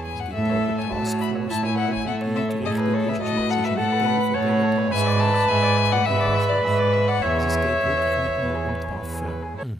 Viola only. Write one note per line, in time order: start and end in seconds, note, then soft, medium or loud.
0.34 0.88 A4 medium
0.92 1.51 F#4 medium
1.50 2.06 E4 medium
2.07 2.63 A4 medium
2.64 3.20 G#4 medium
3.21 3.79 F#4 medium
3.77 4.05 A4 medium
4.06 4.36 B4 loud
4.34 4.93 C#5 loud
4.91 6.04 B4 loud
6.05 7.20 B4 loud
7.22 9.25 C#5 loud
9.58 9.64 C#5 medium